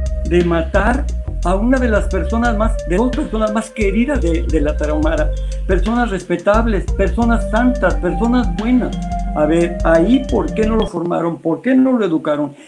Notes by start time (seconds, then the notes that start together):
Already playing: C2 D#5
0.06 kick, closed hi-hat
0.25 closed hi-hat
0.40 snare, closed hi-hat
0.74 A#1, kick, closed hi-hat
0.94 closed hi-hat
1.09 closed hi-hat
1.28 F1, kick
1.43 closed hi-hat
1.77 C2 D5, closed hi-hat
1.96 kick, closed hi-hat
2.11 closed hi-hat
2.30 closed hi-hat
2.45 G1, closed hi-hat
2.64 kick
2.79 closed hi-hat
2.98 closed hi-hat
3.13 C5, kick, snare, closed hi-hat
3.47 closed hi-hat
3.66 closed hi-hat
3.81 A#4, kick, closed hi-hat
4.15 A#1, closed hi-hat
4.22 closed hi-hat
4.27 closed hi-hat
4.34 closed hi-hat
4.49 C5, kick, closed hi-hat
4.69 closed hi-hat
4.79 closed hi-hat
4.84 closed hi-hat
5.03 kick, closed hi-hat
5.18 G1, closed hi-hat
5.37 closed hi-hat
5.52 closed hi-hat
5.71 kick, closed hi-hat
5.78 closed hi-hat
5.86 snare, closed hi-hat
5.95 closed hi-hat
6.20 closed hi-hat
6.39 closed hi-hat
6.54 G1, closed hi-hat
6.88 A#1 A#4, kick, closed hi-hat
7.07 closed hi-hat
7.22 G1 G3 D5, kick, closed hi-hat
7.41 G3, closed hi-hat
7.56 G3, closed hi-hat, claves
7.75 closed hi-hat
7.90 D4 G5, kick, closed hi-hat
8.09 F3
8.24 G3, closed hi-hat
8.44 G3, kick, closed hi-hat
8.58 F5, snare, closed hi-hat
8.78 G3
8.93 F3, closed hi-hat, claves
9.02 closed hi-hat
9.12 G3, kick, closed hi-hat
9.19 closed hi-hat
9.27 G3
9.61 G3 D#5, closed hi-hat
9.80 G3, kick, closed hi-hat
9.95 G3 D5, closed hi-hat
10.14 closed hi-hat, claves
10.24 closed hi-hat
10.29 D4, kick, closed hi-hat, claves
10.32 kick
10.35 kick
10.38 kick
10.40 kick
10.45 F3, kick, closed hi-hat
10.63 D1 G3, closed hi-hat
10.82 G3, claves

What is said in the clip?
de matar a una de las personas más, de dos personas más queridas de, la Tarahumara, personas respetables, personas santas, personas buenas. A ver, ahí por qué no lo formaron, por qué no lo educaron.